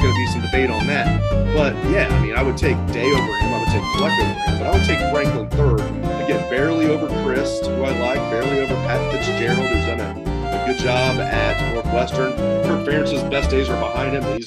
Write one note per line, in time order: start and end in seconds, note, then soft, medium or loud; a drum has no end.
0.00 0.26 G2 medium
0.00 0.10 D3 medium
0.00 0.10 F3 medium
0.00 0.10 A#3 medium
0.00 0.10 D4 loud
0.00 0.11 A4 loud
0.00 0.17 C6 loud
0.15 0.29 A#5 medium
0.26 0.52 F2 medium
0.26 0.45 D3 medium
0.26 0.45 F3 medium
0.26 0.45 A#3 medium
0.26 0.45 D4 medium
0.26 0.45 A4 medium
0.26 0.40 A5 medium
0.41 0.54 G5 medium
0.52 0.78 E2 loud
0.52 0.63 D3 medium
0.52 0.63 F3 loud
0.52 0.63 A#3 medium
0.52 0.63 D4 loud
0.52 0.63 A4 medium
0.52 0.67 F#5 medium
0.68 0.80 A#3 medium
0.68 0.79 D4 medium
0.68 0.79 A4 medium
0.68 0.82 A5 loud
0.79 1.04 A1 medium
0.79 0.98 E3 medium
0.79 0.98 G3 medium
0.79 0.98 C#4 medium
0.79 0.98 E4 medium
0.79 0.98 A4 medium
0.79 0.96 G5 medium
0.95 1.07 F5 medium
1.04 1.30 G#1 medium
1.04 1.15 E3 loud
1.04 1.15 G3 medium
1.04 1.16 C#4 medium
1.04 1.15 E4 loud
1.04 1.15 A4 loud
1.04 1.20 E5 medium
1.20 1.34 D5 medium
1.30 1.57 G1 medium
1.30 1.49 E3 medium
1.30 1.50 G3 medium
1.30 1.49 C#4 medium
1.30 1.50 E4 medium
1.30 1.50 A4 medium
1.30 1.46 C#5 medium
1.46 1.59 A#4 medium
1.57 1.83 A1 medium
1.57 1.67 E3 medium
1.57 1.68 G3 medium
1.57 1.68 C#4 medium
1.57 1.68 E4 loud
1.57 1.72 A4 medium
1.57 1.68 A4 medium
1.71 1.82 C#4 soft
1.71 1.82 E4 medium
1.71 1.86 F#4 medium
1.71 1.82 A4 medium
1.82 2.09 A#1 medium
1.82 2.01 D3 medium
1.82 2.01 F3 medium
1.82 2.01 A#3 medium
1.82 2.02 D4 medium
1.82 2.01 G4 medium
1.82 2.37 G4 medium
2.09 2.24 C2 medium
2.09 2.20 D3 medium
2.09 2.20 F3 medium
2.09 2.20 A#3 loud
2.09 2.21 D4 loud
2.09 2.21 G4 medium
2.36 2.61 D2 medium
2.36 2.54 D3 medium
2.36 2.55 F3 medium
2.36 2.55 A#3 medium
2.36 2.54 D4 medium
2.36 2.55 G4 medium
2.61 2.87 F2 loud
2.61 2.72 D3 medium
2.61 2.73 F3 medium
2.61 2.73 A#3 medium
2.61 2.73 D4 loud
2.61 2.73 G4 loud
2.76 2.87 A#3 medium
2.76 2.87 D4 medium
2.76 2.87 G4 medium
2.87 3.14 G2 medium
2.87 3.06 D3 medium
2.87 3.06 F3 medium
2.87 3.07 A#3 medium
2.87 3.07 D4 medium
2.87 3.07 G4 medium
3.03 3.17 C6 loud
3.13 3.29 A2 medium
3.13 3.24 D3 loud
3.13 3.24 F3 medium
3.13 3.24 A#3 medium
3.13 3.25 D4 medium
3.13 3.24 G4 loud
3.13 3.28 B5 medium
3.28 3.43 A#5 loud
3.28 muted upright bass stroke soft
3.39 3.67 A#2 medium
3.39 3.59 D3 medium
3.39 3.59 F3 medium
3.39 3.59 A#3 medium
3.39 3.59 D4 medium
3.39 3.59 G4 medium
3.39 3.81 A5 loud
3.66 3.81 G2 loud
3.66 3.77 D3 medium
3.66 3.77 F3 medium
3.66 3.77 A#3 loud
3.66 3.77 D4 loud
3.66 3.78 G4 medium
3.82 3.94 A#3 medium
3.82 3.94 D4 medium
3.82 3.93 G4 medium
3.82 3.95 C6 loud
3.82 muted upright bass stroke soft
3.93 4.19 A2 medium
3.93 4.12 E3 medium
3.93 4.12 G3 medium
3.93 4.12 C#4 medium
3.93 4.12 E4 medium
3.93 4.12 A4 medium
3.93 4.08 C#6 loud
4.09 4.22 A#5 loud
4.20 4.34 G2 loud
4.20 4.30 E3 medium
4.20 4.30 G3 loud
4.20 4.30 C#4 medium
4.20 4.30 E4 loud
4.20 4.30 A4 loud
4.20 4.35 A5 loud
4.35 4.50 G#5 loud
4.35 muted upright bass stroke soft
4.46 4.72 F2 loud
4.46 4.64 E3 medium
4.46 4.65 G3 medium
4.46 4.65 C#4 medium
4.46 4.65 E4 medium
4.46 4.65 A4 medium
4.46 4.61 G5 medium
4.62 4.76 F5 loud
4.73 4.98 E2 loud
4.73 4.83 E3 loud
4.73 4.83 G3 loud
4.73 4.83 C#4 loud
4.73 4.83 E4 loud
4.73 4.83 A4 loud
4.73 4.90 G5 loud
4.86 4.99 C#4 soft
4.86 4.99 E4 medium
4.86 4.98 A4 medium
4.86 5.03 E5 loud
4.98 5.25 D2 medium
4.98 5.17 D3 medium
4.98 5.17 F3 medium
4.98 5.17 C4 medium
4.98 5.17 D4 medium
4.98 5.17 A4 medium
4.98 5.14 F5 loud
5.14 5.21 D5 loud
5.24 5.51 A#1 loud
5.24 5.35 D3 medium
5.24 5.35 F3 loud
5.24 5.35 C4 loud
5.24 5.35 D4 loud
5.24 5.35 A4 loud
5.52 5.77 C2 medium
5.52 5.70 D3 medium
5.52 5.70 F3 medium
5.52 5.70 C4 medium
5.52 5.70 D4 medium
5.52 5.70 A4 medium
5.78 6.04 A1 loud
5.78 5.88 D3 medium
5.78 5.88 F3 loud
5.78 5.88 C4 medium
5.78 5.88 D4 loud
5.78 5.88 A4 loud
5.92 6.04 C4 medium
5.92 6.03 D4 medium
5.92 6.03 A4 medium
6.03 6.46 D2 medium
6.03 6.22 D3 medium
6.03 6.22 F3 medium
6.03 6.23 C4 medium
6.03 6.22 D4 medium
6.03 7.05 F4 medium
6.03 6.23 A4 medium
6.07 6.60 C5 medium
6.31 6.41 D3 medium
6.31 6.41 F3 medium
6.31 6.41 C4 medium
6.31 6.41 D4 medium
6.31 6.41 A4 medium
6.57 6.99 A1 medium
6.57 6.75 D3 medium
6.57 6.75 F3 medium
6.57 6.75 C4 medium
6.57 6.75 D4 medium
6.57 6.76 A4 medium
6.57 7.10 D5 medium
6.82 6.93 D3 medium
6.82 6.93 F3 medium
6.82 6.93 C4 medium
6.82 6.93 D4 medium
6.82 6.94 A4 medium
6.98 7.09 C4 soft
6.98 7.09 D4 soft
6.98 7.09 A4 soft
7.09 7.51 A1 medium
7.09 7.28 E3 medium
7.09 7.28 G3 medium
7.09 7.28 C#4 medium
7.09 7.28 E4 medium
7.09 7.28 A4 medium
7.09 7.35 A4 medium
7.36 7.46 E3 medium
7.36 7.46 G3 medium
7.36 7.46 C#4 medium
7.36 7.46 E4 medium
7.36 7.46 A4 medium
7.36 7.91 C#5 medium
7.62 8.04 E2 medium
7.62 7.80 E3 medium
7.62 7.81 G3 medium
7.62 7.81 C#4 medium
7.62 7.81 E4 medium
7.62 7.81 A4 medium
7.90 7.99 E3 medium
7.90 7.99 G3 medium
7.90 7.99 C#4 medium
7.90 7.99 E4 medium
7.90 8.00 A4 medium
7.90 8.18 E5 medium
8.03 8.16 C#4 soft
8.03 8.15 E4 medium
8.03 8.14 A4 medium
8.15 8.57 A#1 medium
8.15 8.34 D3 medium
8.15 8.34 F3 medium
8.15 8.34 A#3 medium
8.15 8.34 D4 medium
8.15 8.94 F4 medium
8.15 8.34 A4 medium
8.15 8.44 D5 loud
8.42 8.52 D3 medium
8.42 8.52 F3 medium
8.42 8.52 A#3 medium
8.42 8.52 D4 medium
8.42 8.52 A4 medium
8.42 8.72 E5 medium
8.68 9.10 F1 medium
8.68 8.86 D3 medium
8.68 8.87 F3 medium
8.68 8.87 A#3 medium
8.68 8.87 D4 medium
8.68 8.87 A4 medium
8.68 8.86 C5 medium
8.85 9.12 D5 medium
8.95 9.05 D3 medium
8.95 9.05 F3 medium
8.95 9.05 A#3 medium
8.95 9.05 D4 medium
8.95 9.06 A4 medium
9.11 9.22 A#3 soft
9.11 9.22 D4 medium
9.11 9.21 A4 medium
9.11 9.47 E5 medium
9.20 9.63 A1 medium
9.20 9.40 E3 medium
9.20 9.40 G3 medium
9.20 9.40 C#4 medium
9.20 9.40 E4 medium
9.20 10.11 G4 loud
9.20 9.40 A4 medium
9.47 9.57 E3 medium
9.47 9.57 G3 medium
9.47 9.58 C#4 medium
9.47 9.58 E4 medium
9.47 9.58 A4 medium
9.47 9.61 G5 loud
9.62 9.87 E5 medium
9.73 10.16 E2 medium
9.73 9.92 E3 medium
9.73 9.92 G3 medium
9.73 9.92 C#4 medium
9.73 9.93 E4 medium
9.73 9.92 A4 medium
9.99 10.10 E3 medium
9.99 10.10 G3 medium
9.99 10.10 C#4 medium
9.99 10.10 E4 medium
9.99 10.10 A4 medium
10.15 10.26 C#4 soft
10.15 10.26 E4 soft
10.15 10.26 A4 medium
10.26 10.68 A#1 medium
10.26 10.44 D3 medium
10.26 10.44 F3 medium
10.26 10.45 A#3 medium
10.26 10.45 D4 medium
10.26 10.45 G4 medium
10.43 10.71 F5 medium
10.52 10.62 D3 medium
10.52 10.63 F3 medium
10.52 10.63 A#3 medium
10.52 10.63 D4 medium
10.52 10.63 G4 medium
10.69 10.95 G5 medium
10.78 11.22 F1 medium
10.78 10.97 D3 medium
10.78 10.97 F3 medium
10.78 10.97 A#3 medium
10.78 10.98 D4 medium
10.78 10.97 G4 medium
10.95 11.19 G5 loud
11.05 11.16 D3 medium
11.05 11.16 F3 medium
11.05 11.16 A#3 medium
11.05 11.16 D4 medium
11.05 11.16 G4 medium
11.20 11.31 A#3 soft
11.20 11.32 D4 medium
11.20 11.31 G4 medium
11.20 11.32 F5 medium
11.31 11.74 G1 medium
11.31 11.50 D3 medium
11.31 11.51 F3 medium
11.31 11.50 A#3 medium
11.31 11.51 D4 medium
11.31 12.41 F4 medium
11.31 11.50 G4 medium
11.31 11.51 D5 loud
11.49 11.75 E5 medium
11.58 11.68 D3 medium
11.58 11.68 F3 medium
11.58 11.69 A#3 medium
11.58 11.69 D4 medium
11.58 11.69 G4 medium
11.76 11.80 D5 medium
11.84 12.27 D2 medium
11.84 12.02 D3 medium
11.84 12.03 F3 medium
11.84 12.03 A#3 medium
11.84 12.03 D4 medium
11.84 12.03 G4 medium
11.84 12.10 F5 medium
12.11 12.21 D3 medium
12.11 12.21 F3 medium
12.11 12.21 A#3 medium
12.11 12.22 D4 medium
12.11 12.22 G4 medium
12.11 12.37 D5 medium
12.25 12.37 A#3 soft
12.25 12.37 D4 soft
12.25 12.37 G4 medium
12.37 12.79 A1 medium
12.37 12.55 E3 medium
12.37 12.56 G3 medium
12.37 12.56 C#4 medium
12.37 12.56 E4 medium
12.37 12.56 A4 medium
12.37 12.66 C#5 medium
12.63 12.73 E3 medium
12.63 12.74 G3 medium
12.63 12.74 C#4 medium
12.63 12.74 E4 medium
12.63 12.74 A4 medium
12.63 12.90 D5 medium
12.90 13.32 E1 medium
12.90 13.09 E3 medium
12.90 13.09 G3 medium
12.90 13.09 C#4 medium
12.90 13.09 E4 medium
12.90 13.09 A4 medium
12.90 13.15 C#5 medium
13.14 13.26 E3 medium
13.14 13.26 G3 medium
13.14 13.26 C#4 medium
13.14 13.26 E4 medium
13.14 13.27 A4 medium
13.30 13.42 C#4 soft
13.30 13.42 E4 soft
13.30 13.42 A4 medium
13.30 13.46 E5 medium
13.42 13.85 D2 medium
13.42 13.61 D3 medium
13.42 13.61 F3 medium
13.42 13.61 C4 medium
13.42 13.62 D4 medium
13.42 13.62 A4 medium
13.42 14.23 D5 medium
13.69 13.80 D3 medium
13.69 13.80 F3 medium
13.69 13.80 C4 medium
13.69 13.80 D4 medium
13.69 14.33 F4 medium
13.69 13.80 A4 medium
13.95 14.38 A1 medium
13.95 14.14 D3 medium
13.95 14.14 F3 medium
13.95 14.14 C4 medium
13.95 14.14 D4 medium
13.95 14.14 A4 medium
14.22 14.32 D3 medium
14.22 14.32 F3 medium
14.22 14.32 C4 medium
14.22 14.33 D4 loud
14.22 14.33 A4 loud
14.22 14.38 C5 medium